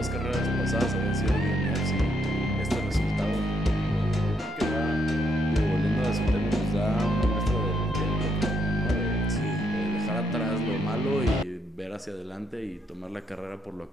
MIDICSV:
0, 0, Header, 1, 5, 480
1, 0, Start_track
1, 0, Tempo, 950872
1, 1849, Time_signature, 4, 2, 24, 8
1, 5768, End_track
2, 0, Start_track
2, 0, Title_t, "Lead electric guitar"
2, 0, Program_c, 0, 29
2, 0, Note_on_c, 0, 77, 84
2, 177, Note_off_c, 0, 77, 0
2, 179, Note_on_c, 0, 79, 85
2, 659, Note_on_c, 0, 82, 92
2, 668, Note_off_c, 0, 79, 0
2, 901, Note_off_c, 0, 82, 0
2, 907, Note_on_c, 0, 84, 99
2, 1122, Note_off_c, 0, 84, 0
2, 1142, Note_on_c, 0, 84, 104
2, 1629, Note_off_c, 0, 84, 0
2, 1631, Note_on_c, 0, 75, 89
2, 2216, Note_on_c, 0, 77, 84
2, 2237, Note_off_c, 0, 75, 0
2, 2336, Note_off_c, 0, 77, 0
2, 2341, Note_on_c, 0, 79, 83
2, 2823, Note_off_c, 0, 79, 0
2, 2825, Note_on_c, 0, 80, 93
2, 3277, Note_off_c, 0, 80, 0
2, 3525, Note_on_c, 0, 72, 84
2, 4107, Note_off_c, 0, 72, 0
2, 4128, Note_on_c, 0, 75, 87
2, 4246, Note_on_c, 0, 79, 88
2, 4252, Note_off_c, 0, 75, 0
2, 4707, Note_off_c, 0, 79, 0
2, 4728, Note_on_c, 0, 80, 94
2, 5428, Note_off_c, 0, 80, 0
2, 5768, End_track
3, 0, Start_track
3, 0, Title_t, "Distorted electric guitar"
3, 0, Program_c, 1, 30
3, 0, Note_on_c, 1, 36, 69
3, 0, Note_on_c, 1, 43, 80
3, 121, Note_off_c, 1, 36, 0
3, 122, Note_off_c, 1, 43, 0
3, 172, Note_on_c, 1, 36, 105
3, 177, Note_on_c, 1, 43, 97
3, 177, Note_on_c, 1, 48, 115
3, 644, Note_off_c, 1, 36, 0
3, 646, Note_off_c, 1, 43, 0
3, 646, Note_off_c, 1, 48, 0
3, 648, Note_on_c, 1, 42, 90
3, 653, Note_on_c, 1, 49, 99
3, 655, Note_on_c, 1, 54, 89
3, 1000, Note_off_c, 1, 42, 0
3, 1002, Note_on_c, 1, 36, 91
3, 1003, Note_off_c, 1, 49, 0
3, 1005, Note_off_c, 1, 54, 0
3, 1005, Note_on_c, 1, 43, 82
3, 1011, Note_on_c, 1, 48, 87
3, 1238, Note_off_c, 1, 36, 0
3, 1240, Note_off_c, 1, 43, 0
3, 1243, Note_off_c, 1, 48, 0
3, 1248, Note_on_c, 1, 36, 56
3, 1250, Note_on_c, 1, 43, 64
3, 1440, Note_off_c, 1, 36, 0
3, 1441, Note_off_c, 1, 43, 0
3, 1482, Note_on_c, 1, 44, 89
3, 1489, Note_on_c, 1, 51, 90
3, 1494, Note_on_c, 1, 56, 95
3, 1838, Note_off_c, 1, 44, 0
3, 1842, Note_off_c, 1, 51, 0
3, 1844, Note_off_c, 1, 56, 0
3, 1846, Note_on_c, 1, 44, 82
3, 1850, Note_on_c, 1, 51, 112
3, 1960, Note_off_c, 1, 44, 0
3, 1962, Note_off_c, 1, 51, 0
3, 1968, Note_on_c, 1, 44, 64
3, 1968, Note_on_c, 1, 51, 62
3, 2160, Note_off_c, 1, 44, 0
3, 2160, Note_off_c, 1, 51, 0
3, 2328, Note_on_c, 1, 51, 99
3, 2330, Note_on_c, 1, 58, 108
3, 2334, Note_on_c, 1, 63, 108
3, 2801, Note_off_c, 1, 51, 0
3, 2802, Note_off_c, 1, 58, 0
3, 2804, Note_off_c, 1, 63, 0
3, 2808, Note_on_c, 1, 44, 92
3, 2813, Note_on_c, 1, 51, 87
3, 2817, Note_on_c, 1, 56, 95
3, 3161, Note_off_c, 1, 44, 0
3, 3164, Note_off_c, 1, 51, 0
3, 3166, Note_off_c, 1, 56, 0
3, 3171, Note_on_c, 1, 44, 93
3, 3179, Note_on_c, 1, 51, 91
3, 3180, Note_on_c, 1, 56, 98
3, 3643, Note_off_c, 1, 44, 0
3, 3647, Note_off_c, 1, 51, 0
3, 3647, Note_off_c, 1, 56, 0
3, 3651, Note_on_c, 1, 46, 88
3, 3657, Note_on_c, 1, 53, 100
3, 3763, Note_off_c, 1, 46, 0
3, 3766, Note_off_c, 1, 53, 0
3, 3770, Note_on_c, 1, 51, 70
3, 3772, Note_on_c, 1, 44, 60
3, 3961, Note_off_c, 1, 51, 0
3, 3962, Note_off_c, 1, 44, 0
3, 4008, Note_on_c, 1, 44, 91
3, 4014, Note_on_c, 1, 51, 114
3, 4016, Note_on_c, 1, 56, 109
3, 4481, Note_off_c, 1, 44, 0
3, 4484, Note_off_c, 1, 51, 0
3, 4485, Note_off_c, 1, 56, 0
3, 4489, Note_on_c, 1, 46, 83
3, 4496, Note_on_c, 1, 53, 86
3, 4498, Note_on_c, 1, 58, 104
3, 4722, Note_off_c, 1, 46, 0
3, 4725, Note_off_c, 1, 53, 0
3, 4726, Note_off_c, 1, 58, 0
3, 4731, Note_on_c, 1, 44, 89
3, 4736, Note_on_c, 1, 51, 95
3, 4843, Note_off_c, 1, 44, 0
3, 4845, Note_off_c, 1, 51, 0
3, 4853, Note_on_c, 1, 44, 88
3, 4856, Note_on_c, 1, 51, 87
3, 4860, Note_on_c, 1, 56, 94
3, 5084, Note_off_c, 1, 44, 0
3, 5085, Note_off_c, 1, 51, 0
3, 5087, Note_off_c, 1, 56, 0
3, 5089, Note_on_c, 1, 46, 84
3, 5095, Note_on_c, 1, 53, 88
3, 5202, Note_off_c, 1, 46, 0
3, 5202, Note_off_c, 1, 53, 0
3, 5204, Note_on_c, 1, 51, 95
3, 5208, Note_on_c, 1, 63, 96
3, 5209, Note_on_c, 1, 58, 83
3, 5439, Note_off_c, 1, 51, 0
3, 5441, Note_off_c, 1, 58, 0
3, 5441, Note_off_c, 1, 63, 0
3, 5447, Note_on_c, 1, 44, 91
3, 5448, Note_on_c, 1, 51, 90
3, 5452, Note_on_c, 1, 56, 103
3, 5680, Note_off_c, 1, 44, 0
3, 5681, Note_off_c, 1, 51, 0
3, 5682, Note_on_c, 1, 36, 95
3, 5683, Note_off_c, 1, 56, 0
3, 5687, Note_on_c, 1, 43, 106
3, 5691, Note_on_c, 1, 48, 112
3, 5768, Note_off_c, 1, 36, 0
3, 5768, Note_off_c, 1, 43, 0
3, 5768, Note_off_c, 1, 48, 0
3, 5768, End_track
4, 0, Start_track
4, 0, Title_t, "Fingered electric bass"
4, 0, Program_c, 2, 33
4, 0, Note_on_c, 2, 24, 84
4, 151, Note_off_c, 2, 24, 0
4, 171, Note_on_c, 2, 24, 102
4, 630, Note_off_c, 2, 24, 0
4, 649, Note_on_c, 2, 30, 110
4, 989, Note_off_c, 2, 30, 0
4, 1008, Note_on_c, 2, 24, 105
4, 1232, Note_off_c, 2, 24, 0
4, 1251, Note_on_c, 2, 24, 76
4, 1473, Note_off_c, 2, 24, 0
4, 1484, Note_on_c, 2, 32, 104
4, 1826, Note_off_c, 2, 32, 0
4, 1847, Note_on_c, 2, 32, 93
4, 1960, Note_off_c, 2, 32, 0
4, 1971, Note_on_c, 2, 32, 82
4, 2193, Note_off_c, 2, 32, 0
4, 2330, Note_on_c, 2, 39, 93
4, 2789, Note_off_c, 2, 39, 0
4, 2809, Note_on_c, 2, 32, 88
4, 3149, Note_off_c, 2, 32, 0
4, 3171, Note_on_c, 2, 32, 87
4, 3630, Note_off_c, 2, 32, 0
4, 3652, Note_on_c, 2, 34, 86
4, 3762, Note_off_c, 2, 34, 0
4, 3771, Note_on_c, 2, 32, 80
4, 3993, Note_off_c, 2, 32, 0
4, 4012, Note_on_c, 2, 32, 91
4, 4470, Note_off_c, 2, 32, 0
4, 4489, Note_on_c, 2, 34, 97
4, 4712, Note_off_c, 2, 34, 0
4, 5691, Note_on_c, 2, 24, 93
4, 5768, Note_off_c, 2, 24, 0
4, 5768, End_track
5, 0, Start_track
5, 0, Title_t, "Drums"
5, 167, Note_on_c, 9, 51, 72
5, 217, Note_off_c, 9, 51, 0
5, 406, Note_on_c, 9, 51, 89
5, 412, Note_on_c, 9, 38, 108
5, 456, Note_off_c, 9, 51, 0
5, 462, Note_off_c, 9, 38, 0
5, 645, Note_on_c, 9, 51, 73
5, 646, Note_on_c, 9, 36, 112
5, 695, Note_off_c, 9, 51, 0
5, 697, Note_off_c, 9, 36, 0
5, 884, Note_on_c, 9, 51, 95
5, 935, Note_off_c, 9, 51, 0
5, 1007, Note_on_c, 9, 36, 111
5, 1058, Note_off_c, 9, 36, 0
5, 1128, Note_on_c, 9, 51, 73
5, 1178, Note_off_c, 9, 51, 0
5, 1364, Note_on_c, 9, 51, 90
5, 1370, Note_on_c, 9, 38, 115
5, 1415, Note_off_c, 9, 51, 0
5, 1421, Note_off_c, 9, 38, 0
5, 1487, Note_on_c, 9, 36, 107
5, 1537, Note_off_c, 9, 36, 0
5, 1606, Note_on_c, 9, 51, 64
5, 1656, Note_off_c, 9, 51, 0
5, 1847, Note_on_c, 9, 36, 104
5, 1847, Note_on_c, 9, 51, 88
5, 1897, Note_off_c, 9, 36, 0
5, 1897, Note_off_c, 9, 51, 0
5, 2085, Note_on_c, 9, 51, 76
5, 2136, Note_off_c, 9, 51, 0
5, 2212, Note_on_c, 9, 38, 34
5, 2262, Note_off_c, 9, 38, 0
5, 2322, Note_on_c, 9, 51, 92
5, 2328, Note_on_c, 9, 38, 104
5, 2373, Note_off_c, 9, 51, 0
5, 2379, Note_off_c, 9, 38, 0
5, 2565, Note_on_c, 9, 51, 75
5, 2615, Note_off_c, 9, 51, 0
5, 2806, Note_on_c, 9, 51, 90
5, 2808, Note_on_c, 9, 36, 101
5, 2856, Note_off_c, 9, 51, 0
5, 2858, Note_off_c, 9, 36, 0
5, 3049, Note_on_c, 9, 51, 64
5, 3099, Note_off_c, 9, 51, 0
5, 3168, Note_on_c, 9, 36, 105
5, 3219, Note_off_c, 9, 36, 0
5, 3289, Note_on_c, 9, 51, 83
5, 3295, Note_on_c, 9, 38, 111
5, 3339, Note_off_c, 9, 51, 0
5, 3345, Note_off_c, 9, 38, 0
5, 3532, Note_on_c, 9, 51, 64
5, 3582, Note_off_c, 9, 51, 0
5, 3650, Note_on_c, 9, 36, 120
5, 3701, Note_off_c, 9, 36, 0
5, 3768, Note_on_c, 9, 51, 86
5, 3769, Note_on_c, 9, 36, 83
5, 3819, Note_off_c, 9, 51, 0
5, 3820, Note_off_c, 9, 36, 0
5, 4012, Note_on_c, 9, 51, 70
5, 4062, Note_off_c, 9, 51, 0
5, 4138, Note_on_c, 9, 38, 35
5, 4188, Note_off_c, 9, 38, 0
5, 4249, Note_on_c, 9, 51, 84
5, 4255, Note_on_c, 9, 38, 99
5, 4299, Note_off_c, 9, 51, 0
5, 4305, Note_off_c, 9, 38, 0
5, 4490, Note_on_c, 9, 36, 109
5, 4492, Note_on_c, 9, 51, 65
5, 4540, Note_off_c, 9, 36, 0
5, 4542, Note_off_c, 9, 51, 0
5, 5689, Note_on_c, 9, 36, 110
5, 5690, Note_on_c, 9, 49, 80
5, 5739, Note_off_c, 9, 36, 0
5, 5740, Note_off_c, 9, 49, 0
5, 5768, End_track
0, 0, End_of_file